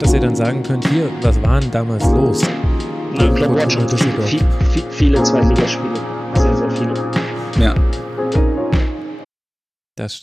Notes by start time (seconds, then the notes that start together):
Already playing: D#3 A#3 C#4 F4 F#4
0.02 D#3 A#3 C#4, kick, closed hi-hat
0.07 F4 F#4
0.45 closed hi-hat
0.64 closed hi-hat
0.82 snare, closed hi-hat
1.22 kick, closed hi-hat
1.45 kick
1.62 closed hi-hat
1.99 D#3 A#3 C#4, closed hi-hat
2.04 F4 G4, kick
2.12 G#4
2.40 snare, closed hi-hat
2.64 kick
2.80 closed hi-hat
3.17 A#2 A#3 C4, kick, closed hi-hat
3.22 C#4 G#4
3.60 closed hi-hat
3.80 closed hi-hat
3.98 snare, closed hi-hat
4.38 kick, closed hi-hat
4.61 kick
4.77 closed hi-hat
5.00 kick
5.15 A#2 A#3 C4, closed hi-hat
5.20 C#4 G#4
5.42 kick
5.56 snare, closed hi-hat
5.95 closed hi-hat
6.33 A#2 A#3 C4, kick, closed hi-hat
6.38 C#4 G#4
6.76 closed hi-hat
6.96 closed hi-hat
7.13 snare, closed hi-hat
7.53 kick, snare, closed hi-hat
7.76 kick
7.93 closed hi-hat
8.17 C4 G#4
8.32 C#4 A#4, kick, closed hi-hat
8.36 D#4
8.57 F4 C#5
8.73 kick, snare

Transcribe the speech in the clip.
dass ihr dann sagen könnt, hier, was war denn damals los? Na, gegen Klopp hat schon viele, Düsseldorf. viel, viel, viele Zweitligaspiele. Sehr, sehr viele. Ja, Das